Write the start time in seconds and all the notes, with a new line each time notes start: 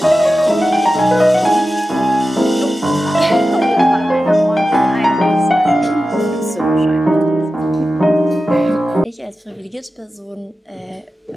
0.01 E2 D#5
0.11 E5
0.19 D#5
0.25 C#5
0.38 D#5
0.47 G#3 D#4 E4 E5
0.62 F#5
0.72 G5
0.85 A#5
0.95 B1
0.99 G#5
1.11 B4
1.20 D#5
1.34 F#5
1.42 G#3 D#4 E4 G#5
1.89 C2
2.36 G#3 A#3 C4 E4
2.82 G1
3.15 E5
3.30 G#3 A#3 C4 E4 F5
3.62 G5
3.76 F2 G#5
4.10 C5
4.25 F3 G#3 D#4 D#5
4.57 G5
4.72 C2 G#5
5.04 A#5
5.18 F3 G#3 D#4 G5
5.51 F#5
5.65 A#1 F5
6.12 G#3 A#3 C#4
6.59 D#2
7.06 E3 G3 C#4 D#4
7.54 D#2
7.99 F3 G3 D4 D#4 D#5
8.48 A#1 C5
8.95 F3 G3 D4 D#4